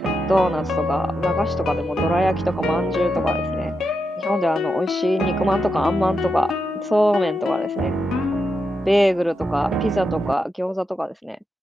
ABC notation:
X:1
M:4/4
L:1/16
Q:"Swing 16ths" 1/4=93
K:C#dor
V:1 name="Hollow-body jazz guitar"
G2 B2 c3 c3 B2 G3 z | A2 c2 d3 d3 c2 F2 E2 | G2 F2 E2 F2 D4 F2 E2- | E2 C12 z2 |]
V:2 name="Upright piano"
[E,G,B,CD]12 [E,G,A,CD]4 | [F,A,B,Cd]16 | [E,G,B,Cd]16 | [F,G,B,CE]12 [E,G,B,CD]4 |]
V:3 name="Grand piano" clef=bass
C,,3 E,,4 E,,,4 z F,,,4 | B,,,3 D,,4 z8 z | C,,3 E,,4 z8 z | F,,,3 B,,,4 z3 A,,, B,,, C,, z A,,, B,,, |]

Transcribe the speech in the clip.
ドーナツとか和菓子とかでもどら焼きとか饅頭とかですね。日本ではあの、美味しい肉まんとかあんまんとか、そうめんとかですね。ベーグルとかピザとか餃子とかですね。